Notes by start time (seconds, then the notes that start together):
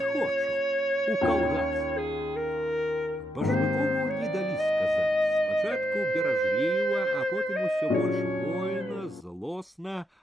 Already playing: A#2 F3 A#3 C#4 G#4 C#5
1.21 D#2 D#3 C#4 F4 G5
1.98 G#4
2.36 A#4
3.41 G#2 D#3
3.46 A#3 C4 C5
3.52 G4
4.10 C#5
4.22 D5
4.59 D#5
5.71 C5
7.56 D#5
7.89 A#2 F#3 C#4 D4 G#4
7.94 C#5